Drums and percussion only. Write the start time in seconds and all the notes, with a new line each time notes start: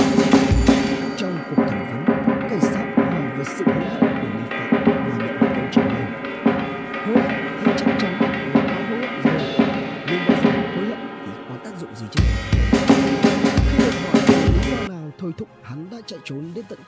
0.17 snare, shaker
0.31 snare, ride, shaker
0.51 kick, triangle, shaker
0.66 snare, ride, shaker
0.86 ride, shaker
1.02 ride
1.36 ride
1.58 snare
1.71 ride
1.91 ride
2.06 snare, ride
2.27 snare
2.41 ride
2.63 snare
2.75 ride
2.97 snare
3.11 ride
3.46 ride
3.67 snare
3.80 open hi-hat
4.02 snare
4.16 ride
4.51 ride
4.72 snare
4.85 snare, ride
5.20 ride
5.41 snare
5.54 ride
5.76 snare
5.90 ride
6.24 ride
6.46 snare
6.59 ride
6.94 ride
7.15 snare
7.29 ride
7.48 ride
7.65 snare, ride
7.86 snare
7.99 ride
8.20 snare
8.33 ride
8.55 snare
8.68 ride
9.03 ride
9.25 snare
9.38 open hi-hat
9.59 snare
9.73 ride
10.08 ride
10.29 snare
10.43 snare, ride
12.17 kick, ride
12.53 kick, ride
12.73 snare
12.88 snare, ride
13.07 ride
13.23 snare, ride
13.44 snare
13.57 kick, ride
13.78 snare
13.92 ride
14.14 snare
14.27 snare, ride
14.47 kick
14.63 ride